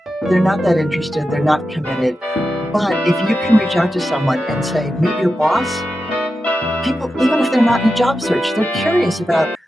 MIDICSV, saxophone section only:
0, 0, Header, 1, 2, 480
1, 0, Start_track
1, 0, Key_signature, 0, "major"
1, 0, Tempo, 532860
1, 200, Time_signature, 4, 2, 24, 8
1, 8604, End_track
2, 0, Start_track
2, 0, Title_t, "Saxophone section"
2, 0, Program_c, 0, 65
2, 1658, Note_on_c, 0, 55, 77
2, 1658, Note_on_c, 0, 62, 73
2, 1659, Note_on_c, 0, 65, 75
2, 1661, Note_on_c, 0, 71, 85
2, 1800, Note_off_c, 0, 55, 0
2, 1800, Note_off_c, 0, 62, 0
2, 1800, Note_off_c, 0, 65, 0
2, 1801, Note_off_c, 0, 71, 0
2, 1984, Note_on_c, 0, 59, 89
2, 1984, Note_on_c, 0, 67, 94
2, 1986, Note_on_c, 0, 74, 98
2, 1987, Note_on_c, 0, 64, 82
2, 2421, Note_off_c, 0, 59, 0
2, 2421, Note_off_c, 0, 67, 0
2, 2422, Note_off_c, 0, 74, 0
2, 2423, Note_off_c, 0, 64, 0
2, 2614, Note_on_c, 0, 62, 103
2, 2614, Note_on_c, 0, 76, 105
2, 2619, Note_on_c, 0, 67, 90
2, 2621, Note_on_c, 0, 71, 94
2, 2908, Note_off_c, 0, 62, 0
2, 2908, Note_off_c, 0, 76, 0
2, 2911, Note_off_c, 0, 67, 0
2, 2911, Note_off_c, 0, 71, 0
2, 2930, Note_on_c, 0, 55, 103
2, 2931, Note_on_c, 0, 62, 102
2, 2932, Note_on_c, 0, 72, 115
2, 2934, Note_on_c, 0, 64, 98
2, 3528, Note_off_c, 0, 55, 0
2, 3529, Note_off_c, 0, 62, 0
2, 3529, Note_off_c, 0, 72, 0
2, 3530, Note_off_c, 0, 64, 0
2, 3585, Note_on_c, 0, 64, 81
2, 3586, Note_on_c, 0, 55, 85
2, 3587, Note_on_c, 0, 62, 84
2, 3587, Note_on_c, 0, 71, 97
2, 3895, Note_off_c, 0, 55, 0
2, 3895, Note_off_c, 0, 64, 0
2, 3896, Note_off_c, 0, 62, 0
2, 3896, Note_off_c, 0, 71, 0
2, 3909, Note_on_c, 0, 59, 82
2, 3909, Note_on_c, 0, 66, 82
2, 3909, Note_on_c, 0, 69, 81
2, 3912, Note_on_c, 0, 73, 93
2, 4343, Note_off_c, 0, 59, 0
2, 4343, Note_off_c, 0, 66, 0
2, 4343, Note_off_c, 0, 69, 0
2, 4345, Note_off_c, 0, 73, 0
2, 4539, Note_on_c, 0, 59, 89
2, 4539, Note_on_c, 0, 75, 101
2, 4541, Note_on_c, 0, 66, 78
2, 4542, Note_on_c, 0, 69, 79
2, 4680, Note_off_c, 0, 59, 0
2, 4680, Note_off_c, 0, 75, 0
2, 4682, Note_off_c, 0, 66, 0
2, 4682, Note_off_c, 0, 69, 0
2, 4860, Note_on_c, 0, 63, 83
2, 4861, Note_on_c, 0, 66, 86
2, 4861, Note_on_c, 0, 71, 98
2, 4863, Note_on_c, 0, 57, 90
2, 5453, Note_off_c, 0, 63, 0
2, 5453, Note_off_c, 0, 66, 0
2, 5453, Note_off_c, 0, 71, 0
2, 5454, Note_off_c, 0, 57, 0
2, 5492, Note_on_c, 0, 59, 87
2, 5492, Note_on_c, 0, 69, 88
2, 5492, Note_on_c, 0, 75, 106
2, 5495, Note_on_c, 0, 66, 89
2, 5634, Note_off_c, 0, 59, 0
2, 5634, Note_off_c, 0, 69, 0
2, 5634, Note_off_c, 0, 75, 0
2, 5636, Note_off_c, 0, 66, 0
2, 5804, Note_on_c, 0, 67, 95
2, 5804, Note_on_c, 0, 71, 96
2, 5805, Note_on_c, 0, 76, 114
2, 5809, Note_on_c, 0, 62, 100
2, 6249, Note_off_c, 0, 67, 0
2, 6249, Note_off_c, 0, 71, 0
2, 6250, Note_off_c, 0, 76, 0
2, 6252, Note_off_c, 0, 62, 0
2, 6454, Note_on_c, 0, 62, 103
2, 6454, Note_on_c, 0, 67, 97
2, 6455, Note_on_c, 0, 76, 109
2, 6458, Note_on_c, 0, 71, 98
2, 6747, Note_off_c, 0, 62, 0
2, 6747, Note_off_c, 0, 67, 0
2, 6747, Note_off_c, 0, 76, 0
2, 6749, Note_off_c, 0, 71, 0
2, 6775, Note_on_c, 0, 55, 89
2, 6777, Note_on_c, 0, 62, 93
2, 6777, Note_on_c, 0, 71, 108
2, 6782, Note_on_c, 0, 64, 98
2, 7249, Note_off_c, 0, 55, 0
2, 7249, Note_off_c, 0, 71, 0
2, 7250, Note_off_c, 0, 62, 0
2, 7252, Note_off_c, 0, 64, 0
2, 7408, Note_on_c, 0, 62, 90
2, 7410, Note_on_c, 0, 55, 90
2, 7411, Note_on_c, 0, 71, 105
2, 7412, Note_on_c, 0, 64, 91
2, 7704, Note_off_c, 0, 62, 0
2, 7705, Note_off_c, 0, 55, 0
2, 7706, Note_off_c, 0, 64, 0
2, 7706, Note_off_c, 0, 71, 0
2, 7738, Note_on_c, 0, 67, 113
2, 7739, Note_on_c, 0, 74, 120
2, 7741, Note_on_c, 0, 58, 107
2, 7741, Note_on_c, 0, 65, 107
2, 8211, Note_off_c, 0, 67, 0
2, 8211, Note_off_c, 0, 74, 0
2, 8212, Note_off_c, 0, 58, 0
2, 8212, Note_off_c, 0, 65, 0
2, 8375, Note_on_c, 0, 57, 86
2, 8377, Note_on_c, 0, 62, 80
2, 8377, Note_on_c, 0, 65, 88
2, 8378, Note_on_c, 0, 72, 100
2, 8604, Note_off_c, 0, 57, 0
2, 8604, Note_off_c, 0, 62, 0
2, 8604, Note_off_c, 0, 65, 0
2, 8604, Note_off_c, 0, 72, 0
2, 8604, End_track
0, 0, End_of_file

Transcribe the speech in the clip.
They're not that interested, they're not committed. But if you can reach out to someone and say, meet your boss, people, even if they're not in a job search, they're curious about